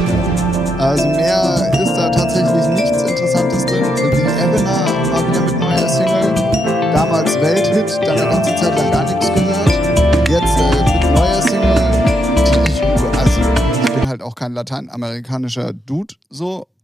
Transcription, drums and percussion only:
0.08 shaker
0.23 shaker
0.37 shaker
0.53 shaker
0.66 shaker
0.97 shaker
1.14 shaker
1.27 shaker
1.43 shaker
1.56 high conga, shaker
1.73 low conga, shaker
1.88 shaker
2.16 high conga, low conga, shaker
2.33 shaker
2.48 shaker
2.63 shaker
2.76 shaker
2.93 shaker
3.07 shaker
3.37 shaker
3.53 high conga, shaker
3.68 shaker
3.84 shaker
3.97 shaker
4.12 low conga, shaker
4.28 shaker
4.57 high conga, low conga, shaker
4.74 shaker
4.88 shaker
5.04 shaker
5.18 shaker
5.34 shaker
5.48 shaker
5.78 shaker
5.95 shaker
6.08 shaker
6.22 shaker
6.36 high conga, shaker
6.52 low conga, shaker
6.68 shaker
6.96 high conga, low conga, shaker
7.14 shaker
7.26 shaker
7.44 shaker
7.57 shaker
7.73 shaker
7.88 shaker
8.17 shaker
8.33 high conga, shaker
8.47 shaker
8.63 shaker
8.78 shaker
8.93 low conga, shaker
9.07 shaker
9.36 high conga, low conga, shaker
9.54 shaker
9.66 kick, open hi-hat, shaker
9.83 shaker
9.97 shaker
10.12 mid tom, open hi-hat, shaker
10.26 finger snap, shaker
10.57 shaker
10.71 mid tom, open hi-hat, shaker
10.86 kick, open hi-hat, shaker
11.02 finger snap, shaker
11.16 kick, open hi-hat, shaker
11.32 open hi-hat, shaker
11.47 finger snap, open hi-hat, shaker
11.76 mid tom, shaker
11.92 open hi-hat, shaker
12.06 kick, open hi-hat, shaker
12.23 shaker
12.37 shaker
12.52 mid tom, open hi-hat, shaker
12.66 finger snap, open hi-hat, shaker
12.96 kick, shaker
13.12 mid tom, open hi-hat, shaker
13.26 kick, open hi-hat, shaker
13.43 shaker
13.56 mid tom, open hi-hat, shaker
13.73 open hi-hat, shaker
13.87 finger snap, open hi-hat, shaker

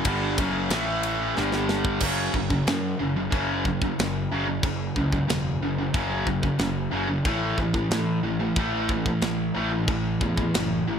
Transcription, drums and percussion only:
0.05 kick, ride
0.38 kick, ride
0.70 snare, ride
1.03 ride
1.37 snare
1.52 snare
1.69 snare
1.85 kick
2.00 kick, crash, china
2.34 kick
2.50 kick
2.67 snare, china
3.32 kick, china
3.65 kick
3.82 kick
3.99 snare, china
4.63 kick, china
4.96 kick
5.12 kick
5.29 snare, china
5.94 kick, china
6.27 kick
6.43 kick
6.59 snare, china
7.25 kick, china
7.58 kick
7.74 kick
7.91 snare, china
8.56 kick, china
8.89 kick
9.06 kick
9.21 snare, china
9.88 kick, china
10.21 kick
10.37 kick
10.54 snare, china

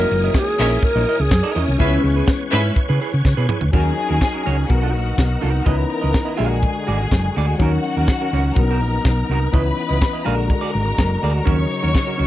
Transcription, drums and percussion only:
0.11 open hi-hat
0.34 kick, snare, closed hi-hat
0.59 open hi-hat
0.82 kick, closed hi-hat
0.95 snare
1.07 open hi-hat
1.31 kick, snare, closed hi-hat
1.54 open hi-hat
1.80 kick, closed hi-hat
2.05 open hi-hat
2.27 kick, snare, closed hi-hat
2.52 open hi-hat
2.75 kick, closed hi-hat
3.00 open hi-hat
3.25 kick, snare
3.49 mid tom
3.61 floor tom
3.73 kick, crash
3.98 open hi-hat
4.21 kick, snare, closed hi-hat
4.46 open hi-hat
4.69 kick, closed hi-hat
4.94 open hi-hat
5.18 kick, snare, closed hi-hat
5.41 open hi-hat
5.66 kick, closed hi-hat
5.90 open hi-hat
6.14 kick, snare, closed hi-hat
6.39 open hi-hat
6.62 kick, closed hi-hat
6.87 open hi-hat
7.11 kick, snare, closed hi-hat
7.34 open hi-hat
7.59 kick, closed hi-hat
7.84 open hi-hat
8.07 kick, snare, closed hi-hat
8.33 open hi-hat
8.55 kick, closed hi-hat
8.81 open hi-hat
9.04 kick, snare, closed hi-hat
9.28 open hi-hat
9.53 kick, closed hi-hat
9.78 open hi-hat
10.02 kick, snare, closed hi-hat
10.26 open hi-hat
10.49 kick, closed hi-hat
10.73 open hi-hat
10.98 kick, snare, closed hi-hat
11.22 open hi-hat
11.47 kick, closed hi-hat
11.71 open hi-hat
11.95 kick, snare, closed hi-hat
12.19 open hi-hat

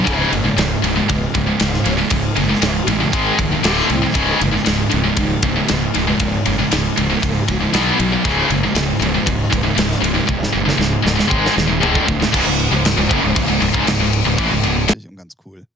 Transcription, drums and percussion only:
0.07 kick, ride
0.32 ride
0.58 snare, ride
0.84 ride
1.09 kick, ride
1.35 kick, ride
1.60 snare, ride
1.74 snare
1.85 ride
2.10 kick, ride
2.36 ride
2.62 snare, ride
2.88 ride
3.13 kick, ride
3.39 kick, ride
3.64 snare, ride
3.90 ride
4.15 kick, ride
4.41 ride
4.66 snare, ride
4.91 ride
5.17 kick, ride
5.42 kick, ride
5.68 snare, ride
5.94 ride
6.20 kick, ride
6.46 ride
6.72 snare, ride
6.97 ride
7.23 kick, ride
7.48 kick, ride
7.74 snare, ride
8.00 ride
8.25 kick, ride
8.50 ride
8.75 snare, ride
9.02 ride
9.27 kick, ride
9.53 kick, ride
9.78 snare, ride
9.92 snare
10.04 ride
10.29 kick, high tom
10.43 snare
10.69 snare
10.81 snare
11.07 snare
11.19 snare
11.31 kick
11.46 snare
11.58 snare
11.83 floor tom
11.95 kick
12.08 kick
12.22 snare
12.34 kick, crash
12.60 crash
12.85 snare, crash
13.11 kick, crash
13.36 kick, crash
13.62 crash
13.74 kick
13.87 snare, crash
14.13 crash
14.38 kick, crash
14.63 crash
14.88 snare, crash

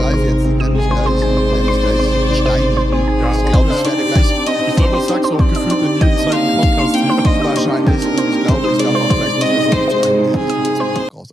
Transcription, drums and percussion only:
3.53 kick, closed hi-hat
3.85 closed hi-hat
4.15 kick, closed hi-hat
4.46 closed hi-hat
4.77 kick, closed hi-hat
5.08 closed hi-hat
5.39 kick
5.55 closed hi-hat
5.70 closed hi-hat
6.01 kick, closed hi-hat
6.32 closed hi-hat
6.63 kick, closed hi-hat
6.94 closed hi-hat
7.25 kick, closed hi-hat
7.56 closed hi-hat
7.87 kick
8.02 closed hi-hat
8.18 closed hi-hat
8.48 kick, closed hi-hat
8.79 closed hi-hat
9.10 kick, closed hi-hat
9.41 closed hi-hat
9.72 kick, closed hi-hat
10.03 closed hi-hat
10.34 kick
10.49 closed hi-hat
10.65 closed hi-hat
10.96 kick, closed hi-hat

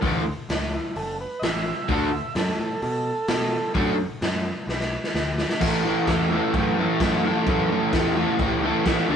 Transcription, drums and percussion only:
0.02 kick, open hi-hat
0.49 snare, open hi-hat
0.96 open hi-hat
1.43 snare, open hi-hat
1.89 kick, open hi-hat
2.35 snare, open hi-hat
2.82 open hi-hat
3.28 snare, open hi-hat
3.75 kick, open hi-hat
4.21 snare, open hi-hat
4.69 snare
4.80 snare
5.04 snare
5.15 snare
5.38 snare
5.49 snare
5.61 kick, crash
6.07 kick, snare, crash
6.54 kick, crash
7.00 kick, snare, crash
7.47 kick, crash
7.92 kick, snare, crash
8.39 kick, crash
8.85 kick, snare, crash

